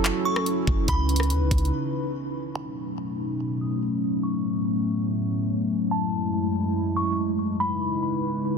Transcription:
Already playing: F#1 F#3 C#4 E4 F#4 A4 A5
0.04 clap, closed hi-hat
0.25 C#6
0.36 cross-stick
0.46 closed hi-hat
0.67 F#1, kick
0.88 C#2 C#3 D#4 B4 B5, kick, closed hi-hat
1.09 closed hi-hat
1.16 cross-stick, closed hi-hat
1.23 closed hi-hat
1.30 D#2, closed hi-hat
1.41 C#2
1.51 C#2, kick, closed hi-hat
1.58 closed hi-hat
1.65 closed hi-hat
2.55 B2 F#3 A3 C#4 D#4 B5
3.61 D#6
4.23 A2 B3 C#6
5.91 F#2 G#3 E4 A5
6.96 C#6
7.60 C#3 D#4 E4 B4 B5

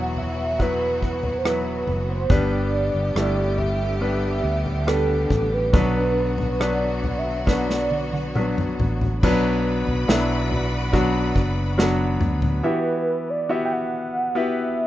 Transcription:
Already playing: E1 E3 F#3 B3 E4 F#4 B4 F#5
0.17 E5, floor tom
0.59 F#3 B3 E4 B4, kick
1.02 kick
1.23 floor tom
1.39 C5
1.45 F#3 B3 E4 B4, cross-stick
1.87 F#1, floor tom
2.09 C5
2.29 G1 G2 D3 G3 B3 D4 G4 B4 D5, kick, floor tom
2.94 G1
3.15 G1 G3 A3 D4 E4, cross-stick
3.23 B3
3.58 E5, floor tom
4.01 G3 B3 D4 B4
4.44 D2
4.66 floor tom
4.87 G3 B3 D4 A4 B4, cross-stick
5.30 A1, kick, floor tom
5.53 B4
5.73 B1 B2 F#3 B3 D4 F#4 B4, kick, floor tom
6.38 floor tom
6.60 F#3 B3 D4 B4 D5, cross-stick
7.04 floor tom
7.18 E5
7.46 F#3 B3 D4 B4 D5, kick, snare
7.70 snare
7.91 high tom
8.13 high tom
8.35 F#3 B3 D4 B4, mid tom
8.58 mid tom
8.79 A1, floor tom
9.01 floor tom
9.23 B1 B2 F#3 B3 D4 F#4 B4 D5 B5, kick, floor tom, crash
9.87 B1, floor tom
10.08 B1 F#3 B3 D4 E4, snare
10.51 floor tom
10.93 F#3 B3 D4 F#4, kick, floor tom
11.36 F#1, kick
11.78 F#3 B3 D4 F#4, snare
12.20 D2, mid tom
12.42 floor tom
12.63 E3 B3 E4 F#4 G4 B4 E5
13.30 D5
13.49 B3 E4 F#4 G4 E5
13.65 G5
13.73 F#5
14.35 B3 E4 F#4 G4 B4 E5

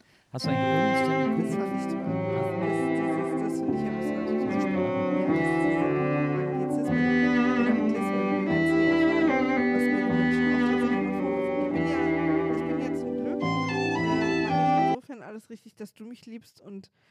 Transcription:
0.44 A1 C4 E4 C5 G5
0.62 G4
0.80 E4
0.99 G4
1.17 C4
1.25 A3
1.34 E4
1.52 G3 G4
1.71 C4
1.89 E4
2.06 A1 F#3
2.25 G4
2.42 E4
2.60 E3 G4
2.79 C4
2.97 E4
3.14 G4
3.33 C4
3.50 E4
3.68 D2 A3 D4 F#5
3.86 F#4
4.05 D4
4.22 F#4
4.40 C4
4.50 G3
4.57 D4
4.75 F#3 F#4
4.93 C4
5.11 D4
5.28 D2 E3
5.45 F#4
5.63 D4
5.81 D3 F#4
5.98 C4
6.17 D4
6.34 F#4
6.52 C4
6.69 D4
6.87 E2 B3 D4 B4 G5
7.05 G4
7.22 D4
7.40 G4
7.58 B3
7.67 A3
7.76 D4
7.95 G3 G4
8.13 B3
8.31 D4
8.49 E2 E4
8.68 G4
8.86 D4
9.03 G4
9.21 B3
9.30 C4
9.39 D4
9.56 B3 G4
9.75 B3
9.92 D4
10.09 E2 B3
10.28 G4
10.45 D4
10.65 G4
10.83 B3
10.92 G3
11.01 D4
11.19 F#3 G4
11.38 B3
11.57 D4
11.75 E2 E3 D4 B4 G5
11.93 G4
12.12 D4
12.31 G4
12.49 B3
12.68 D4
12.86 G4
13.05 B3
13.24 D4
13.42 A1 E4 G4 C5 C6
13.56 C4
13.68 G4 A5
13.83 E4
13.95 E2 E4 B5
14.10 C4
14.22 G4 A5
14.37 E4
14.49 E2 D4 G5
14.63 C4
14.77 E4 G4
14.91 E4

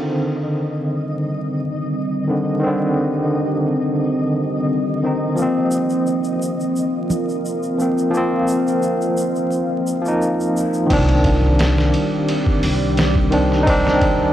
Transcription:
Already playing: D3 D#3 G3 C4 G4 D#5
2.27 D3 D#3 C4
2.60 D#3 C4
2.66 D3
5.03 D#3 C4 D#4
5.35 F3 A#3 F4 A#4 F5, shaker
5.42 C4
5.71 shaker
5.90 shaker
6.07 shaker
6.24 shaker
6.42 shaker
6.60 shaker
6.76 shaker
7.10 low conga, shaker
7.29 shaker
7.45 shaker
7.63 shaker
7.78 F3 A#3 C4, shaker
7.98 shaker
8.10 F3 A#3, shaker
8.17 C4
8.48 shaker
8.67 shaker
8.82 shaker
9.01 shaker
9.17 shaker
9.36 shaker
9.51 shaker
9.87 shaker
10.01 F3 A#3
10.05 D#4, shaker
10.22 shaker
10.40 shaker
10.57 shaker
10.74 shaker
10.86 D#3 C4, kick, crash, ride, impact
10.90 C2 G3 C4 D4 G4 D5
11.09 ride
11.24 kick, ride
11.59 snare, ride
11.78 snare
11.94 ride
12.29 ride
12.46 kick
12.63 C2, open hi-hat
12.97 snare, ride
13.15 kick
13.30 D#3 C4 D4, ride
13.52 snare
13.63 C4 D#4 D#6, kick
13.67 D4, ride
13.87 snare
14.01 kick, ride

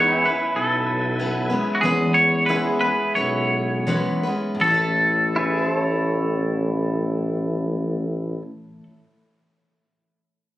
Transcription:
Already playing: E2 G#3 B3 C#4 D#4 E4 B4 C#5 F#5 G#5
0.10 E4 G5
0.21 B4 G#5
0.26 B3 C#4 B4
0.56 B1 A4
1.19 B3 C#4 B4
1.50 G#3 B3 C#4 B4
1.75 F#4
1.81 E2 E3 G#3 B3 C#4 G#4
1.86 B4
2.14 C#5
2.46 E2 E3 G#3 B3 C#4 E4 B4
2.50 G#4 B4
2.81 G#3 B3 C#4 B4
3.15 B1 G#3 B3 C#4 B4 C#5
3.87 E2 E3 G#3 B3 C#4 B4
4.23 G#3 B3 C#4 B4
4.55 A2
4.60 A1 E3 A3 A4
4.67 C#4 E4
4.74 A4
5.36 E4 G#4 B4
5.63 C5
5.70 A4
5.81 C#5

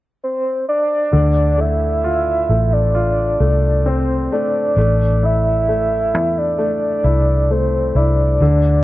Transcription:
0.23 C5
0.68 D5
1.13 D2 D3
1.58 A3 E5
2.04 F4
2.50 A1 A3
2.73 D5
2.95 F4
3.40 C2 A3
3.86 C4 C5
4.33 A3 D5
4.77 A1 A3
5.23 E4 E5
5.68 A3
6.14 E2 E4
6.38 D5
6.59 A3
7.04 C2 E4
7.51 A3 C5
7.95 C2 E4 D5
8.40 D2 D3

